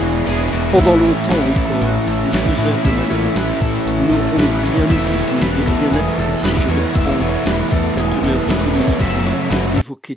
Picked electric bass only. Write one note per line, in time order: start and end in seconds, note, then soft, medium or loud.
0.01 0.21 E1 medium
0.27 0.47 E1 medium
0.53 0.73 E1 medium
0.78 1.10 A1 medium
1.30 1.62 A1 medium
1.82 1.97 A1 medium
2.07 2.23 A1 medium
2.33 2.49 A1 medium
2.58 2.74 A2 medium
2.85 3.00 A1 medium
3.11 3.27 A1 medium
3.36 3.51 A1 medium
3.61 3.77 A2 medium
3.86 4.02 A1 medium
4.10 4.26 A1 medium
4.37 4.69 A1 medium
4.90 5.21 E1 medium
5.41 5.73 E1 medium
5.92 6.08 E1 medium
6.18 6.34 E1 medium
6.43 6.59 E1 medium
6.68 6.84 E2 medium
6.95 7.11 E1 loud
7.20 7.36 E1 medium
7.46 7.62 E1 medium
7.72 7.88 E2 medium
7.96 8.12 E1 medium
8.22 8.38 E1 medium
8.47 8.79 E1 medium
9.00 9.31 F#1 medium
9.51 9.81 F#1 medium